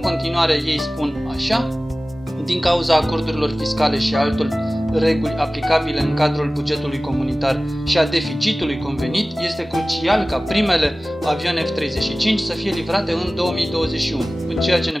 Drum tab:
SH |xx-xxx-xxxxxxx-x|xx-xxx-xxx-xxxxx|xx-xxx-xxxxx----|xxxxxx-xxx-xxxxx|
SD |----r--r----r---|----r-------r---|----r-------o---|----o--o----o---|
T2 |----------------|----------------|--------------o-|----------------|
FT |----------------|----------------|---------------o|----------------|
BD |o------o--o---o-|o------o--o-----|o-----oo--o-----|o------o--o-----|

SH |xx-xxx-xxx-xxx-x|
SD |----o-------o---|
T2 |----------------|
FT |----------------|
BD |o------o--o---o-|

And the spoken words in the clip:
continuare ei spun așa, din cauza acordurilor fiscale și altul reguli aplicabile în cadrul bugetului comunitar și a deficitului convenit, este crucial ca primele avioane F-35 să fie livrate în 2021. În ceea ce ne